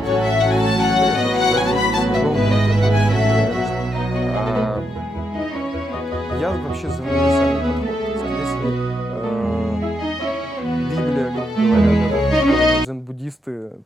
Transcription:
<<
  \new Staff \with { instrumentName = "Violin section" } { \time 3/4 \key e \major \tempo 4 = 156 cis''8 e''8 fis''16 gis''16 a''8 fis''4 | dis''8 fis''8 gis''16 a''16 b''8 a''8 e''8 | b'8 dis''8 e''16 fis''16 gis''8 e''4 | e''4 dis''4. r8 |
gis'4 e'2 | gis'2 fis'4 | gis'2 a'4 | fis'2~ fis'8 r8 |
r4 gis'4 e'4 | fis'4 gis'4 a'4 | b'4 cis''4 fis'4 | }
  \new Staff \with { instrumentName = "Violin section" } { \time 3/4 \key e \major <fis' a'>4 <fis' a'>4 <fis' a'>4 | <fis' b'>2 <fis' b'>4 | <e' b'>4 <e' b'>4 <fis' a'>4 | fis'4 dis'8 fis'8 gis'16 a'16 <a' b'>8 |
gis'4. dis''8 cis''4 | b'2 r4 | cis''4. b'8 a'4 | cis''4 b'4 r8 a'8 |
gis'4. dis''8 cis''4 | b'2 r8 a'8 | gis'4. dis''16 cis''16 dis''4 | }
  \new Staff \with { instrumentName = "Viola section" } { \time 3/4 \key e \major << { cis'4 cis'4 cis'4 | b2 b4 | b4 b4 cis'4 | b4 b4. r8 |
b'8 b'8 b'8 b'8 b'8 b'8 | dis''8 dis''8 dis''8 dis''8 dis''8 dis''8 | e''2 e''4 | dis''4 dis''4. r8 |
r4 e''4 e''4 | r4 dis''4 dis''4 | b'4 a'4 b'4 | } \\ { fis4 fis4 fis4 | fis2 fis4 | gis4 gis4 fis4 | fis4 fis4. r8 |
e'8 e'8 e'8 e'8 e'8 e'8 | fis'8 fis'8 fis'8 fis'8 fis'8 fis'8 | gis'2 a'8 gis'8 | fis'4 fis'4. r8 |
r4 e'4 e'4 | r4 fis'4 fis'4 | e'4 e'4 fis'4 | } >> }
  \new Staff \with { instrumentName = "Cello section" } { \time 3/4 \key e \major a,2. | a,2. | gis,2 a,4 | b,2~ b,8 a8 |
gis4. dis'8 cis'4 | b2 r4 | cis'4. b8 a4 | cis'4 b4 r8 a8 |
gis4. dis'8 cis'4 | b2 r8 a8 | gis4. dis'16 cis'16 dis'4 | }
  \new Staff \with { instrumentName = "Double bass section" } { \clef bass \time 3/4 \key e \major a,,2. | a,,2. | gis,,2 a,,4 | b,,2~ b,,8 r8 |
e,8 e,8 e,8 e,8 e,8 e,8 | e,8 e,8 e,8 e,8 e,8 e,8 | e,4 dis,4 cis,4 | b,,2~ b,,8 r8 |
e,4 r2 | e,4 r2 | e,4 cis,4 b,,4 | }
>>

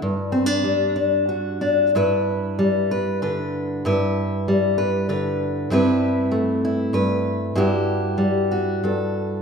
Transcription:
\new Staff \with { instrumentName = "Steel-string acoustic guitar" } { \time 3/4 \key g \major \tempo 4 = 96 << { r8 c'16 d'8. d'8 fis'8 d'8 | <e' b'>4. b'8 b'4 | <e' b'>4. b'8 b'4 | <c' e' b'>4. e'8 b'4 |
<e' fis' g'>4. fis'8 a'4 | } \\ { g,4 g2 | g,4 g4 d4 | g,4 g4 d4 | g,4 a4 g,4 |
g,4 g4 g,4 | } >> }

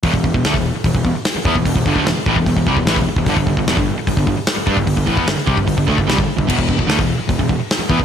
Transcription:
<<
  \new Staff \with { instrumentName = "Overdriven electric guitar" } { \clef bass \time 4/4 \key e \minor \tempo 4 = 149 <e, b,>16 <e, b,>16 <e, b,>16 <e, b,>16 <d a>16 <e, b,>8 r16 <e, b,>16 <e, b,>16 <e, b,>16 r8. <e b>16 <e, b,>16 | <e, b,>16 <e, b,>16 <g, d>16 <d a>16 <e, b,>16 r16 <a, e>16 <e, b,>16 <e, b,>16 <e, b,>16 <c g>16 <e, b,>16 <a, e>16 <e, b,>16 r16 <e, b,>16 | <g, d>16 <g, d>16 <g, d>16 <g, d>16 <e, b,>16 <g, d>8 r16 <g, d>16 <g, d>16 <g, d>16 r8. <g d'>16 <g, d>16 | <g, d>16 <g, d>16 <a, e>16 <e b>16 <g, d>16 r16 <c g>16 <g, d>16 <g, d>16 <g, d>16 <d a>16 <g, d>16 <c g>16 <g, d>16 r16 <g, d>16 |
<e, b,>16 <e, b,>16 <e, b,>16 <e, b,>16 <d a>16 <e, b,>8 r16 <e, b,>16 <e, b,>16 <e, b,>16 r8. <e b>16 <e, b,>16 | }
  \new Staff \with { instrumentName = "Overdriven electric guitar" } { \clef bass \time 4/4 \key e \minor <e, b,>16 <e, b,>16 <e, b,>16 <e, b,>16 <d a>16 <e, b,>8 r16 <e, b,>16 <e, b,>16 <e, b,>16 r8. <e b>16 <e, b,>16 | <e, b,>16 <e, b,>16 <g, d>16 <d a>16 <e, b,>16 r16 <a, e>16 <e, b,>16 <e, b,>16 <e, b,>16 <c g>16 <e, b,>16 <a, e>16 <e, b,>16 r16 <e, b,>16 | <g, d>16 <g, d>16 <g, d>16 <g, d>16 <e, b,>16 <g, d>8 r16 <g, d>16 <g, d>16 <g, d>16 r8. <g d'>16 <g, d>16 | <g, d>16 <g, d>16 <a, e>16 <e b>16 <g, d>16 r16 <c g>16 <g, d>16 <g, d>16 <g, d>16 <d a>16 <g, d>16 <c g>16 <g, d>16 r16 <g, d>16 |
<e, b,>16 <e, b,>16 <e, b,>16 <e, b,>16 <d a>16 <e, b,>8 r16 <e, b,>16 <e, b,>16 <e, b,>16 r8. <e b>16 e,16 | }
  \new Staff \with { instrumentName = "Picked electric bass" } { \clef bass \time 4/4 \key e \minor e,,16 e,,16 e,,16 e,,16 d,16 e,,8 r16 e,,16 e,,16 e,,16 r8. e,16 e,,16 | e,,16 e,,16 g,,16 d,16 e,,16 r16 a,,16 e,,16 e,,16 e,,16 c,16 e,,16 a,,16 e,,16 r16 e,,16 | g,,16 g,,16 g,,16 g,,16 e,,16 g,,8 r16 g,,16 g,,16 g,,16 r8. g,16 g,,16 | g,,16 g,,16 a,,16 e,16 g,,16 r16 c,16 g,,16 g,,16 g,,16 d,16 g,,16 c,16 g,,16 r16 g,,16 |
e,,16 e,,16 e,,16 e,,16 d,16 e,,8 r16 e,,16 e,,16 e,,16 r8. e,16 e,,16 | }
  \new DrumStaff \with { instrumentName = "Drums" } \drummode { \time 4/4 <hho bd>16 bd16 bd16 bd16 <hho sn>16 <bd sn>8. <hho bd>16 bd16 bd8 <hho sn>8 bd16 bd16 | <hho bd>16 bd16 bd16 bd16 <hho sn>8 bd16 bd16 <hho bd>16 bd16 bd16 bd16 <hho sn>16 bd8 bd16 | <hho bd>16 bd16 bd16 bd16 <hho sn>16 bd8. <hho bd>16 bd16 bd8 <hho sn>8 bd16 bd16 | <hho bd>16 bd16 bd16 bd16 <hho sn>16 sn16 bd16 bd16 <hho bd>16 bd16 bd16 bd16 <hho sn>16 bd8 bd16 |
<cymc bd>16 bd16 bd16 bd16 <hho sn>16 <bd sn>8. <hho bd>16 bd16 bd8 <hho sn>8 bd16 bd16 | }
>>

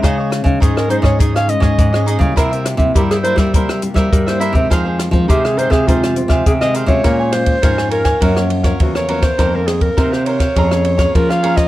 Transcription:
<<
  \new Staff \with { instrumentName = "Cavaquinho" } { \time 4/4 \key f \minor \tempo 4 = 103 <ees' aes' des'' ees''>16 <aes' des'' ees''>16 r8 <ees' aes' des'' ees''>16 <aes' des'' ees''>16 <ees' aes' des'' ees''>16 <aes' des'' ees''>16 <ees' aes' des'' ees''>16 <aes' des'' ees''>16 r16 <aes' des'' ees''>8 <aes' des'' ees''>16 <ees' aes' des'' ees''>16 <aes' des'' ees''>16 | <e' bes' c'' e''>16 <bes' c'' e''>16 r8 <e' bes' c'' e''>16 <bes' c'' e''>16 <e' bes' c'' e''>16 <bes' c'' e''>16 <e' bes' c'' e''>16 <bes' c'' e''>16 r16 <bes' c'' e''>8 <bes' c'' e''>16 <e' bes' c'' e''>16 <bes' c'' e''>16 | <ees' aes' c'' f''>16 <aes' c'' f''>16 r8 <ees' aes' c'' f''>16 <aes' c'' f''>16 <ees' aes' c'' f''>16 <aes' c'' f''>16 <ees' aes' c'' f''>16 <aes' c'' f''>16 r16 <aes' c'' f''>8 <aes' c'' f''>16 <ees' aes' c'' f''>16 <aes' c'' f''>16 | \key bes \minor <bes' des'' f'' aes''>16 <des'' f'' aes''>16 r8 <bes' des'' f'' aes''>16 <des'' f'' aes''>16 <bes' des'' f'' aes''>16 <des'' f'' aes''>16 <ges' bes' des'' f''>16 <bes' des'' f''>16 r16 <bes' des'' f''>8 <bes' des'' f''>16 <ges' bes' des'' f''>16 <bes' des'' f''>16 |
<ees' bes' c'' f''>16 <bes' c'' f''>16 r8 <ees' bes' c'' f''>16 <bes' c'' f''>16 <ees' bes' c'' f''>16 <bes' c'' f''>16 <aes' des'' f'' bes''>16 <des'' f'' bes''>16 r16 <des'' f'' bes''>8 <des'' f'' bes''>16 <aes' des'' f'' bes''>16 <des'' f'' bes''>16 | }
  \new Staff \with { instrumentName = "Clarinet" } { \time 4/4 \key f \minor r4 aes'16 bes'16 c''16 des''8 f''16 ees''4 r8 | r4 g'16 aes'16 c''8 r4 bes'16 c''16 e''8 | r4 g'16 aes'16 c''16 aes'16 f'4 aes'16 ees''8 des''16~ | \key bes \minor des''8 c''4 bes'4 r8 ges'16 des''8 c''16~ |
c''16 bes'16 aes'16 bes'8 c''16 des''4. bes'16 f''8 ees''16 | }
  \new Staff \with { instrumentName = "Nylon-string guitar" } { \time 4/4 \key f \minor << { <aes des' ees'>8. <aes des' ees'>8. <aes des' ees'>8 <aes des' ees'>8 <aes des' ees'>8. <aes des' ees'>8 <g bes e'>16~ | <g bes e'>8. <g bes e'>8. <g bes e'>8 <g bes e'>16 r16 <g bes e'>8. <g bes e'>8 <ees aes c'>16~ | <ees aes c'>8. <ees aes c'>8. <ees aes c'>8 <ees aes c'>8 <ees aes c'>8. <ees aes c'>8 <aes des' f'>16~ | \key bes \minor <aes des' f'>8 <aes des' f'>8 <aes des' f'>8. r16 <f bes des'>16 <f bes des'>8 <f bes des'>16 <f bes des'>8 <f bes des'>16 r16 |
<ees bes c'>16 <ees bes c'>16 <ees bes c'>8 <ees bes c'>8. r16 <bes des' aes'>16 <bes des' aes'>8 <bes des' aes'>16 <bes des' aes'>8 <bes des' aes'>16 r16 | } \\ { des4 aes,4 des4 aes,4 | c4 g,4 c4 g,4 | f,4 c4 f,4 c4 | bes,4 f,4 ges,4 des4 |
f,4 c4 f4 f4 | } >> }
  \new Staff \with { instrumentName = "Nylon-string guitar" } { \clef bass \time 4/4 \key f \minor des8. des16 aes,8. aes,4 aes,16 aes,8. des16 | c8. c16 g8. g4 g16 g8. c16 | f8. f16 c8. c4 c16 c8. c16 | \key bes \minor bes,4 aes,4 ges,4 e,4 |
f,4 c4 f,4 f4 | }
  \new DrumStaff \with { instrumentName = "Drums" } \drummode { \time 4/4 <hh bd ss>8 <hh ss>16 <hh bd>16 <hh bd>16 ss16 hh16 <bd ss>16 <hh bd>16 <hh ss>16 hh16 <hh bd ss>16 <hh bd>16 ss16 hh16 <hh bd>16 | <hh bd ss>16 hh16 <hh ss>16 <hh bd>16 <hh bd>16 <hh ss>16 hh16 <hh bd ss>16 <hh bd>16 ss16 hh16 <hh bd ss>16 <hh bd>16 <hh ss>16 hh16 <hh bd>16 | <hh bd ss>8 <hh ss>16 <hh bd>16 <hh bd>16 ss16 hh16 <bd ss>16 <hh bd>16 <hh ss>16 hh16 <hh bd ss>16 <hh bd>16 ss16 hh16 <hh bd>16 | <bd cymr ss>8 <cymr ss>16 <bd cymr>16 <bd cymr ss>16 ss16 cymr16 <bd cymr ss>16 <bd cymr>16 ss16 cymr16 <bd cymr ss>16 <bd cymr>16 ss16 cymr16 <bd cymr ss>16 |
<bd cymr ss>8 <cymr ss>16 <bd cymr>16 <bd cymr ss>16 ss16 cymr16 <bd cymr ss>16 <bd cymr>16 ss16 cymr16 <bd cymr ss>16 <bd cymr>16 ss16 cymr16 <bd cymr ss>16 | }
>>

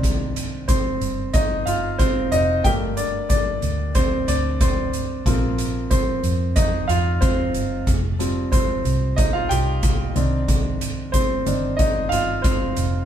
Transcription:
<<
  \new Staff \with { instrumentName = "Grand piano" } { \time 4/4 \key f \mixolydian \tempo 4 = 92 r4 <c' c''>4 <ees' ees''>8 <f' f''>8 <c' c''>8 <ees' ees''>8 | <g' g''>8 <d' d''>8 <d' d''>4 <c' c''>8 <d' d''>8 <c' c''>8. r16 | r4 <c' c''>4 <ees' ees''>8 <f' f''>8 <c' c''>8. r16 | r4 <c' c''>4 <ees' ees''>16 <f' f''>16 <g' g''>4 r8 |
r4 <c' c''>4 <ees' ees''>8 <f' f''>8 <c' c''>8. r16 | }
  \new Staff \with { instrumentName = "Grand piano" } { \time 4/4 \key f \mixolydian <ees c' d'>8 r2. r8 | <g a bes>1 | <f bes c'>4. r2 r8 | r8 <f g c'>8 r2 r8 <ees c' d'>8 |
r4. <ees c' d'>8 r2 | }
  \new Staff \with { instrumentName = "Fingered electric bass" } { \clef bass \time 4/4 \key f \mixolydian c,4. g,,4 g,,4 f,,8 | g,,4. d,4 d,4. | bes,,4. f,4 f,4 g,,8 | f,,4. c,4 c,4 c,8~ |
c,4. g,,4 g,,4 f,,8 | }
  \new DrumStaff \with { instrumentName = "Drums" } \drummode { \time 4/4 <hh bd>8 hh8 <hh bd>8 hh8 <hh bd>8 hh8 <hh bd>8 hh8 | <hh bd>8 hh8 <hh bd>8 hh8 <hh bd>8 hh8 <hh bd>8 hh8 | <hh bd>8 hh8 <hh bd>8 hh8 <hh bd>8 hh8 <hh bd>8 hh8 | <hh bd>8 hh8 <hh bd>8 hh8 <hh bd>8 hh8 <hh bd>8 hh8 |
<hh bd>8 hh8 <hh bd>8 hh8 <hh bd>8 hh8 <hh bd>8 hh8 | }
>>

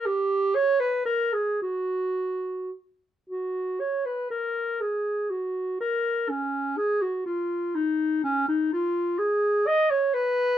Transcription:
\new Staff \with { instrumentName = "Clarinet" } { \time 3/4 \key fis \major \tempo 4 = 121 g'4 cis''8 b'8 ais'8 gis'8 | fis'2 r4 | \key aes \dorian ges'4 des''8 ces''8 bes'4 | aes'4 ges'4 bes'4 |
des'4 aes'8 ges'8 f'4 | ees'4 des'8 ees'8 f'4 | \key b \lydian gis'4 dis''8 cis''8 b'4 | }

